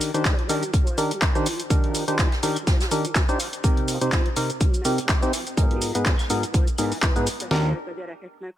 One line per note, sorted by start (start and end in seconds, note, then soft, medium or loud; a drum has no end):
0.00 0.11 D#3 medium
0.00 0.11 D4 medium
0.00 0.11 D#4 medium
0.00 0.11 G4 medium
0.00 0.11 A#4 medium
0.00 closed hi-hat medium
0.00 open hi-hat loud
0.00 cabasa medium
0.14 0.35 D#3 medium
0.14 0.35 D4 medium
0.14 0.35 D#4 medium
0.14 0.35 G4 medium
0.14 0.35 C5 medium
0.14 closed hi-hat medium
0.14 cabasa soft
0.25 kick loud
0.25 snare loud
0.25 clap loud
0.25 closed hi-hat medium
0.25 cabasa soft
0.39 closed hi-hat soft
0.49 0.64 D#3 medium
0.49 0.64 D4 medium
0.49 0.64 D#4 medium
0.49 0.64 G4 medium
0.49 0.64 A#4 loud
0.49 closed hi-hat medium
0.49 open hi-hat loud
0.49 cabasa medium
0.63 closed hi-hat medium
0.63 cabasa soft
0.73 kick loud
0.73 closed hi-hat medium
0.73 closed hi-hat soft
0.73 cabasa soft
0.87 closed hi-hat soft
0.87 cabasa soft
0.98 1.12 D#3 medium
0.98 1.12 D4 medium
0.98 1.12 D#4 medium
0.98 1.12 G4 medium
0.98 1.12 A#4 medium
0.98 closed hi-hat medium
0.98 open hi-hat loud
0.98 cabasa medium
1.11 closed hi-hat soft
1.11 cabasa soft
1.21 kick loud
1.21 snare loud
1.21 clap loud
1.21 closed hi-hat medium
1.21 cabasa soft
1.35 1.47 D#3 loud
1.35 1.47 D4 medium
1.35 1.47 D#4 medium
1.35 1.47 G4 medium
1.35 1.47 C5 loud
1.35 closed hi-hat soft
1.35 cabasa soft
1.46 closed hi-hat medium
1.46 open hi-hat loud
1.46 cabasa medium
1.60 closed hi-hat medium
1.60 cabasa soft
1.70 2.05 D#3 medium
1.70 2.05 D4 medium
1.70 2.05 D#4 medium
1.70 2.05 G4 medium
1.70 2.05 A#4 medium
1.70 kick loud
1.70 closed hi-hat medium
1.70 cabasa soft
1.84 closed hi-hat soft
1.94 closed hi-hat medium
1.94 open hi-hat loud
1.94 cabasa medium
2.08 2.28 D#3 medium
2.08 2.28 D4 medium
2.08 2.28 D#4 medium
2.08 2.28 G4 medium
2.08 2.28 C5 medium
2.08 closed hi-hat medium
2.08 cabasa soft
2.19 kick loud
2.19 snare loud
2.19 clap loud
2.19 closed hi-hat medium
2.19 cabasa soft
2.32 snare medium
2.32 closed hi-hat soft
2.43 2.57 D#3 medium
2.43 2.57 D4 medium
2.43 2.57 D#4 medium
2.43 2.57 G4 medium
2.43 2.57 A#4 loud
2.43 closed hi-hat medium
2.43 open hi-hat loud
2.43 cabasa medium
2.56 closed hi-hat medium
2.56 cabasa soft
2.67 kick loud
2.67 snare loud
2.67 closed hi-hat medium
2.67 closed hi-hat soft
2.67 cabasa soft
2.81 snare loud
2.81 closed hi-hat soft
2.81 closed hi-hat medium
2.81 cabasa soft
2.91 3.06 D#3 medium
2.91 3.06 D4 medium
2.91 3.06 D#4 medium
2.91 3.06 G4 medium
2.91 3.06 A#4 loud
2.91 closed hi-hat medium
2.91 open hi-hat loud
2.91 cabasa medium
3.05 closed hi-hat medium
3.05 cabasa soft
3.15 kick loud
3.15 snare loud
3.15 clap loud
3.15 closed hi-hat medium
3.15 cabasa soft
3.29 3.38 D4 loud
3.29 3.38 D#4 medium
3.29 3.38 G4 medium
3.29 3.38 C5 loud
3.29 closed hi-hat soft
3.29 cabasa soft
3.40 closed hi-hat medium
3.40 open hi-hat loud
3.40 cabasa medium
3.53 closed hi-hat medium
3.53 cabasa soft
3.64 3.98 C3 medium
3.64 3.98 C4 medium
3.64 3.98 D#4 medium
3.64 3.98 G4 medium
3.64 3.98 A#4 medium
3.64 kick loud
3.64 closed hi-hat medium
3.64 closed hi-hat loud
3.64 cabasa soft
3.77 closed hi-hat soft
3.88 closed hi-hat medium
3.88 open hi-hat medium
3.88 cabasa medium
4.01 4.22 C3 medium
4.01 4.22 C4 medium
4.01 4.22 D#4 medium
4.01 4.22 G4 medium
4.01 4.22 C5 medium
4.01 closed hi-hat medium
4.01 cabasa soft
4.12 kick loud
4.12 snare loud
4.12 clap loud
4.12 closed hi-hat medium
4.12 cabasa soft
4.26 closed hi-hat soft
4.36 4.51 C3 medium
4.36 4.51 C4 medium
4.36 4.51 D#4 medium
4.36 4.51 G4 medium
4.36 4.51 A#4 medium
4.36 closed hi-hat medium
4.36 open hi-hat loud
4.36 cabasa medium
4.50 closed hi-hat medium
4.50 cabasa soft
4.60 kick loud
4.60 closed hi-hat medium
4.60 cabasa soft
4.74 closed hi-hat soft
4.74 cabasa soft
4.85 4.99 C3 medium
4.85 4.99 C4 medium
4.85 4.99 D#4 medium
4.85 4.99 G4 medium
4.85 4.99 A#4 loud
4.85 closed hi-hat medium
4.85 open hi-hat medium
4.85 cabasa medium
4.98 closed hi-hat medium
4.98 closed hi-hat soft
4.98 cabasa soft
5.09 kick loud
5.09 snare loud
5.09 clap loud
5.09 closed hi-hat medium
5.09 cabasa soft
5.22 5.32 C4 loud
5.22 5.32 D#4 medium
5.22 5.32 G4 medium
5.22 5.32 C5 loud
5.22 closed hi-hat soft
5.22 cabasa soft
5.33 closed hi-hat medium
5.33 open hi-hat loud
5.33 cabasa medium
5.47 closed hi-hat medium
5.47 cabasa soft
5.57 5.92 G#2 medium
5.57 5.92 B3 medium
5.57 5.92 D#4 medium
5.57 5.92 G#4 medium
5.57 5.92 A#4 medium
5.57 kick loud
5.57 closed hi-hat loud
5.57 closed hi-hat medium
5.57 cabasa soft
5.71 closed hi-hat soft
5.82 closed hi-hat medium
5.82 open hi-hat loud
5.82 cabasa medium
5.95 6.15 G#2 medium
5.95 6.15 B3 medium
5.95 6.15 D#4 medium
5.95 6.15 G#4 medium
5.95 6.15 B4 medium
5.95 closed hi-hat medium
5.95 cabasa soft
6.05 kick loud
6.05 snare loud
6.05 clap loud
6.05 closed hi-hat medium
6.05 cabasa soft
6.19 snare medium
6.19 closed hi-hat soft
6.19 cabasa soft
6.30 6.44 G#2 medium
6.30 6.44 B3 medium
6.30 6.44 D#4 medium
6.30 6.44 G#4 medium
6.30 6.44 A#4 loud
6.30 closed hi-hat medium
6.30 open hi-hat loud
6.30 cabasa medium
6.43 closed hi-hat medium
6.43 cabasa soft
6.54 kick loud
6.54 closed hi-hat medium
6.54 cabasa soft
6.67 closed hi-hat soft
6.67 cabasa soft
6.78 6.93 G#2 medium
6.78 6.93 B3 medium
6.78 6.93 D#4 medium
6.78 6.93 G#4 medium
6.78 6.93 A#4 medium
6.78 closed hi-hat medium
6.78 open hi-hat loud
6.78 cabasa medium
6.92 open hi-hat medium
6.92 cabasa soft
7.02 kick loud
7.02 snare loud
7.02 clap loud
7.02 closed hi-hat medium
7.02 cabasa soft
7.16 7.28 G#2 loud
7.16 7.28 B3 medium
7.16 7.28 D#4 medium
7.16 7.28 G#4 medium
7.16 7.28 B4 loud
7.16 closed hi-hat soft
7.16 cabasa soft
7.27 closed hi-hat medium
7.27 open hi-hat loud
7.27 cabasa medium
7.40 closed hi-hat medium
7.40 cabasa soft
7.51 7.74 D#2 loud
7.51 7.69 D4 medium
7.51 7.69 D#4 medium
7.51 7.69 G4 medium
7.51 7.69 A#4 loud
7.51 snare loud